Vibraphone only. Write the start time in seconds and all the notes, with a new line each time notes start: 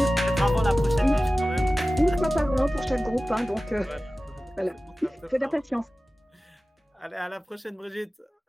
Already playing: C#5 C#6
0.38 B4 B5
0.58 A#4 A#5
0.78 A#4 A#5
0.98 D#5 D#6
1.18 F#4 F#5
1.98 F4 F5
2.17 D#5 D#6
2.38 C#5 C#6
2.57 D#5 D#6
2.78 F#4 F#5
3.58 D#5 D#6
3.98 D#5 D#6
4.17 C#5 C#6
4.37 F4 F5
5.18 D#5 D#6
5.38 C#5 C#6
5.58 B4 B5
5.78 C#5 C#6
5.98 D#5 D#6
6.77 C#5 C#6
6.97 B4 B5
7.17 B4 B5